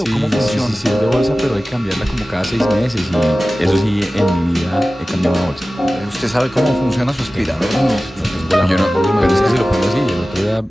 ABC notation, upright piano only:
X:1
M:4/4
L:1/8
Q:"Swing" 1/4=227
K:Cphr
V:1 name="Upright piano"
z2 [B,EAc] z3 [B,EAc]2 | [DGce]3 z4 z | z3 [B,EAc] z3 [B,EAc]- | [B,EAc]2 z [A,DGB] z3 [B,EAB] |
z3 [D_Gcf] z3 [B,EAd] | z3 [D_Gcf] z4 | z [CFBe]3 z4 | z2 [D_Gcf] z4 z |
z3 [A,DGB] z [CFBd] z2 | [B,EAc]4- [B,EAc] z3 |]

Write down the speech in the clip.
o cómo sí, funciona. Sí, sí, es de bolsa, pero hay que cambiarla como cada seis meses y eso sí, en mi vida he cambiado una bolsa. Eh, ¿Usted sabe cómo funciona su aspiradora? No, No tengo la Yo no- mínima pero idea. es que se lo pongo así. El otro día